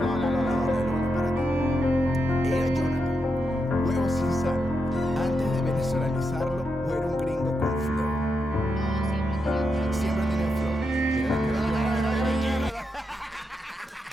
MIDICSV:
0, 0, Header, 1, 4, 480
1, 0, Start_track
1, 0, Time_signature, 4, 2, 24, 8
1, 0, Tempo, 925926
1, 1440, Tempo, 964630
1, 3840, Tempo, 920245
1, 6496, End_track
2, 0, Start_track
2, 0, Title_t, "Felt piano"
2, 0, Program_c, 0, 0
2, 0, Control_c, 0, 64, 127
2, 3, Note_on_c, 0, 41, 72
2, 8, Control_c, 0, 64, 0
2, 92, Control_c, 0, 64, 127
2, 118, Note_on_c, 0, 60, 56
2, 235, Note_on_c, 0, 65, 62
2, 308, Note_off_c, 0, 60, 0
2, 351, Note_on_c, 0, 72, 59
2, 427, Note_off_c, 0, 65, 0
2, 475, Note_on_c, 0, 63, 57
2, 545, Note_off_c, 0, 72, 0
2, 592, Note_on_c, 0, 65, 63
2, 668, Note_off_c, 0, 63, 0
2, 711, Note_on_c, 0, 60, 49
2, 788, Note_off_c, 0, 65, 0
2, 828, Note_on_c, 0, 48, 47
2, 908, Note_off_c, 0, 60, 0
2, 939, Note_off_c, 0, 41, 0
2, 950, Note_on_c, 0, 60, 54
2, 1026, Note_off_c, 0, 48, 0
2, 1069, Note_on_c, 0, 48, 54
2, 1147, Note_off_c, 0, 60, 0
2, 1186, Note_on_c, 0, 65, 57
2, 1265, Note_off_c, 0, 48, 0
2, 1306, Note_on_c, 0, 72, 59
2, 1384, Note_off_c, 0, 65, 0
2, 1429, Note_on_c, 0, 63, 56
2, 1503, Note_off_c, 0, 72, 0
2, 1545, Note_on_c, 0, 65, 56
2, 1622, Note_off_c, 0, 63, 0
2, 1668, Note_on_c, 0, 60, 49
2, 1741, Note_off_c, 0, 65, 0
2, 1788, Note_on_c, 0, 48, 47
2, 1863, Note_off_c, 0, 60, 0
2, 1903, Note_on_c, 0, 41, 65
2, 1924, Control_c, 0, 64, 0
2, 1984, Note_off_c, 0, 48, 0
2, 2001, Control_c, 0, 64, 127
2, 2031, Note_on_c, 0, 60, 50
2, 2148, Note_on_c, 0, 65, 50
2, 2227, Note_off_c, 0, 60, 0
2, 2274, Note_on_c, 0, 72, 54
2, 2346, Note_off_c, 0, 65, 0
2, 2396, Note_on_c, 0, 63, 46
2, 2470, Note_off_c, 0, 72, 0
2, 2519, Note_on_c, 0, 65, 53
2, 2590, Note_off_c, 0, 63, 0
2, 2641, Note_on_c, 0, 60, 46
2, 2712, Note_off_c, 0, 65, 0
2, 2764, Note_on_c, 0, 48, 49
2, 2833, Note_off_c, 0, 60, 0
2, 2855, Note_off_c, 0, 41, 0
2, 2880, Note_on_c, 0, 60, 49
2, 2955, Note_off_c, 0, 48, 0
2, 3003, Note_on_c, 0, 48, 45
2, 3074, Note_off_c, 0, 60, 0
2, 3117, Note_on_c, 0, 65, 51
2, 3196, Note_off_c, 0, 48, 0
2, 3244, Note_on_c, 0, 72, 51
2, 3313, Note_off_c, 0, 65, 0
2, 3367, Note_on_c, 0, 63, 53
2, 3435, Note_off_c, 0, 72, 0
2, 3489, Note_on_c, 0, 65, 54
2, 3557, Note_off_c, 0, 63, 0
2, 3604, Note_on_c, 0, 60, 45
2, 3678, Note_off_c, 0, 65, 0
2, 3728, Note_on_c, 0, 48, 43
2, 3793, Note_off_c, 0, 60, 0
2, 3842, Note_off_c, 0, 48, 0
2, 3848, Note_on_c, 0, 38, 68
2, 3850, Control_c, 0, 64, 0
2, 3937, Control_c, 0, 64, 127
2, 4328, Note_on_c, 0, 45, 50
2, 4808, Note_on_c, 0, 62, 53
2, 4809, Note_on_c, 0, 60, 51
2, 4809, Note_on_c, 0, 65, 62
2, 5092, Note_off_c, 0, 45, 0
2, 5743, Note_off_c, 0, 60, 0
2, 5743, Note_off_c, 0, 62, 0
2, 5744, Note_off_c, 0, 65, 0
2, 5745, Note_off_c, 0, 38, 0
2, 5765, Note_on_c, 0, 38, 62
2, 5770, Control_c, 0, 64, 0
2, 5866, Control_c, 0, 64, 127
2, 6244, Note_on_c, 0, 60, 50
2, 6496, Note_off_c, 0, 38, 0
2, 6496, Note_off_c, 0, 60, 0
2, 6496, End_track
3, 0, Start_track
3, 0, Title_t, "Cello"
3, 0, Program_c, 1, 42
3, 0, Note_on_c, 1, 57, 96
3, 704, Note_on_c, 1, 62, 95
3, 712, Note_off_c, 1, 57, 0
3, 943, Note_on_c, 1, 60, 89
3, 951, Note_off_c, 1, 62, 0
3, 1665, Note_on_c, 1, 58, 85
3, 1672, Note_off_c, 1, 60, 0
3, 1904, Note_off_c, 1, 58, 0
3, 1907, Note_on_c, 1, 57, 83
3, 3339, Note_off_c, 1, 57, 0
3, 3832, Note_on_c, 1, 57, 91
3, 4314, Note_on_c, 1, 55, 98
3, 4321, Note_off_c, 1, 57, 0
3, 4797, Note_off_c, 1, 55, 0
3, 4800, Note_on_c, 1, 57, 98
3, 5517, Note_on_c, 1, 60, 98
3, 5525, Note_off_c, 1, 57, 0
3, 5754, Note_off_c, 1, 60, 0
3, 5757, Note_on_c, 1, 57, 106
3, 6490, Note_off_c, 1, 57, 0
3, 6496, End_track
4, 0, Start_track
4, 0, Title_t, "Double bass"
4, 0, Program_c, 2, 43
4, 0, Note_on_c, 2, 29, 79
4, 1905, Note_off_c, 2, 29, 0
4, 1908, Note_on_c, 2, 29, 67
4, 3816, Note_off_c, 2, 29, 0
4, 3838, Note_on_c, 2, 38, 79
4, 5740, Note_off_c, 2, 38, 0
4, 5762, Note_on_c, 2, 38, 71
4, 6496, Note_off_c, 2, 38, 0
4, 6496, End_track
0, 0, End_of_file